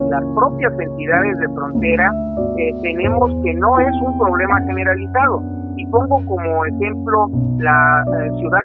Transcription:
grand piano
Already playing: C#2 E3 A#3 C#4 A#4 C#5
0.49 C#3
1.12 E3 A#3 C#4
1.75 D2
2.06 E5
2.37 B3 F#4 D5
3.02 E2 C5
3.76 C4 E4 G5
4.49 F#2 F#5
5.20 B3 D4
5.93 F#2
6.66 A#3 C#4
7.33 B1
7.72 E5
8.07 F#3 B3 D4 D5

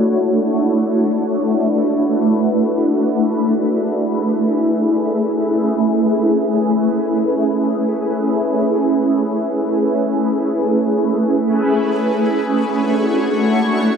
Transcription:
ambient pad
Already playing: A3 D4 E4 F#4 C#5
0.77 B4
2.63 G#4
4.48 C#4 B4
11.92 A3 D4 E4 F#4 C#5

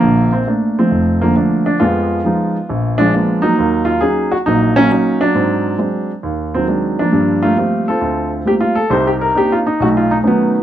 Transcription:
grand piano
Already playing: D3 F3 A#3
0.03 A#1
0.32 C4
0.47 A3 A#3 D4
0.79 F3 A3 C4
0.91 F1
1.21 D3 F3 A#3
1.36 A3 A#3 D4
1.66 D4
1.80 F2 F3 G#3 B3 F4
2.25 F3 G#3 D#4
2.69 A#1
2.98 F3 G#3 D4
3.14 G#3 A#3 B3 D4
3.42 F#3 A#3 D#4
3.59 D#2
3.85 F4
4.01 F#3 C#4 D#4 G#4
4.32 F#4
4.46 A#1 F#3 A#3 D#4
4.76 F#3 A#3 C#4
4.91 F#3 C#4 D#4
5.21 F#3 D4
5.35 G#2 C4
5.78 F#3 G#3 C4 D4
6.23 D#2
6.55 D#3 F#3 C4
6.68 F#3 G#3 C4 D4
6.99 F3 A#3 D4
7.12 G2 G3
7.43 A3 A#3 F4
7.57 G3 A3 A#3 C4 F4
7.88 C4 F4 A4
8.01 D2
8.45 G3 A3 A#3 C4 F4 G4
8.61 F4
8.75 A4
8.90 C2 C3 D#4 G4 C5
9.07 G4
9.21 A#4
9.35 A#3 C4 D4 D#4 G4
9.52 F4
9.67 D#4
9.80 B1 A3 D#4 F#4
9.97 F4
10.11 D#4
10.23 F#3 A3 B3 C#4 D#4
10.27 D#3 B3

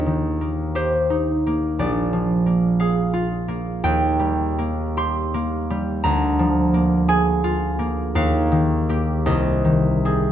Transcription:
harp
Already playing: D#2 A#3 D#5
0.06 D#3
0.41 A#3
0.75 G4 C5
1.10 D#4
1.47 A#3
1.79 A#1 D5
2.13 F3
2.46 A#3
2.80 G#4 F5
3.14 F4
3.48 A#3
3.84 D#2 G5
4.19 G3
4.59 A#3
4.97 G4 C6
5.34 A#3
5.70 G3
6.04 D2 A#5
6.39 F3
6.74 A#3
7.08 G#4 G#5
7.44 F4
7.79 A#3
8.15 D#2 F5
8.52 D#3
8.89 A#3 G4
9.26 C2 D#5
9.65 D#3
10.05 C4 G#4

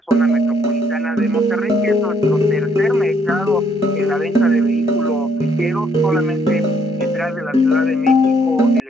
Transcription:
kalimba
0.11 A#3 D5
0.29 D#5
0.64 D5
0.82 D5
1.17 G#3
1.34 A#4
1.70 G#3 D#5
1.88 G#4
2.23 D#3 G4
2.41 G#4
2.76 G4
2.94 G4
3.29 G3
3.47 G#4
3.82 G3 D5
3.99 G4
4.35 A#3 D5
4.88 D5
5.05 D5
5.40 D#3
5.59 F4
5.94 D#3 A#4
6.12 D#4
6.47 G#3 C5
6.64 D5
7.01 C5
7.54 C4
7.71 D5
8.06 C4 G5
8.24 C5
8.59 A#3 D5
8.77 D#5

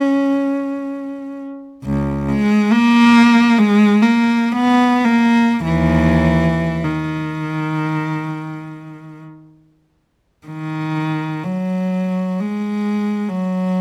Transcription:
cello
Already playing: C#4
1.84 C#2
2.29 G#3
2.72 A#3
3.58 G#3
4.02 A#3
4.52 B3
5.04 A#3
5.63 D#2 E3
6.84 D#3
10.47 D#3
11.44 F#3
12.40 G#3
13.29 F#3

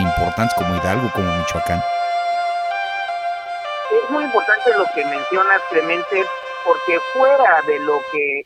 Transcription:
erhu
0.04 F5
0.40 F5
0.60 D5
0.78 C5
1.17 D5
1.56 F5
2.71 G5
3.08 F5
3.47 F5
3.65 D5
3.85 C5
4.22 G5
4.58 F5
4.96 F5
5.15 D5
5.35 C5
5.71 D5
6.07 C5
6.44 C5
7.56 C5

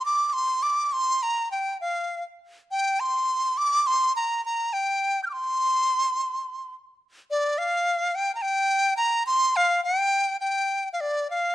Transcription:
dizi
0.05 D6
0.30 C6 D6
0.63 D6
0.93 C6
1.23 A#5
1.52 G5
1.81 F5
2.71 G5
3.00 C6
3.58 D6
3.87 C6
4.16 A#5
4.45 A#5
4.73 G5
5.23 F6 G6
5.30 C6 D6
7.31 D5
7.58 F5
8.15 G5
8.35 A#5
8.42 G5
8.97 A#5
9.26 C6
9.56 F5
9.84 G5
10.41 G5
10.93 F5
11.01 D5
11.30 F5

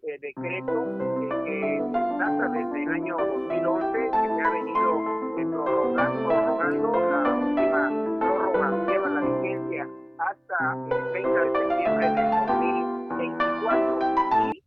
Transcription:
grand piano
0.37 C3
0.53 C4
0.68 E4 B4
0.85 G3
1.00 C3 C5
1.16 C4
1.31 E4 D5
1.47 G3
1.62 D3 E5
1.79 B3
1.94 F4 F5
2.11 D4
2.25 D3 G5
2.41 B3
2.56 F4
2.71 D4
2.87 E3
3.02 E4
3.18 G4 D5
3.35 C4
3.50 E3 E5
3.66 E4
3.81 G4 G5
3.97 C4
4.13 A3 A5
4.29 E4
4.45 A4 B5
4.61 C4
4.75 A3 C6
4.92 E4
5.06 A4
5.21 C4
5.37 E3
5.52 E4
5.66 G4 C5
5.83 B3
5.98 C3 D5
6.15 A3
6.30 E4 E5
6.46 C4
6.62 D3
6.78 A3
6.94 F4 C5
7.10 D4
7.25 B3 D5
7.41 D4
7.57 G4 E5
7.74 D4
7.90 A3
8.06 E4
8.21 C4 A4
8.39 E4
8.54 G3 B4
8.72 F4
8.88 G4 D5
9.05 D4
9.21 C3 E4 G4 C5
10.60 C3
10.91 B4
11.24 C4 E4 G4 C5
11.55 D5
11.70 F5
11.85 D2 E5
12.02 G5
12.17 F5
12.32 A5
12.48 B3 F4 G4 G5
13.10 E2
13.40 D5
13.70 C4 E4 G4 E5
14.01 G5
14.17 B5
14.31 A2 A5

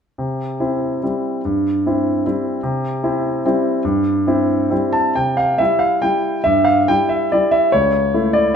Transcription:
grand piano
0.18 C3
0.60 C4 E4
1.03 G3 C4 E4
1.45 G2
1.86 C4 E4
2.26 G3 C4 E4
2.63 C3
3.03 C4 E4
3.45 G3 C4 E4
3.85 G2
4.27 C4 E4
4.71 G3 C4 E4
4.93 A5
5.15 C3 G5
5.37 F5
5.58 G3 E4 E5
5.79 F5
6.02 G3 E4 G5
6.44 G2 E5
6.65 F5
6.88 G3 E4 G5
7.09 E5
7.32 G3 E4 D5
7.51 E5
7.72 C#2 C#5
8.14 A3 E4
8.33 D5

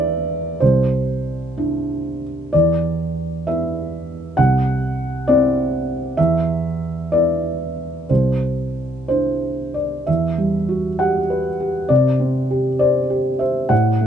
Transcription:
felt piano
Already playing: E2 B3 E4 D5 E5
0.60 C2 C5
1.57 D4 E4
2.53 E2 D5
3.47 B3 E4 E5
4.37 C2 F#5
5.28 C4 E4 D5
6.17 E2 E5
7.12 B3 E4 D5
8.09 C2 C5
9.08 D4 E4 C5
9.74 D5
10.07 E2 E5
10.38 G3
10.69 F#4
10.99 G4 F#5
11.30 B4
11.60 G4
11.89 C3 D5
12.20 C4
12.51 G4
12.79 C5 D5
13.10 G4
13.39 C5 E5
13.69 A2 F#5
14.01 A3

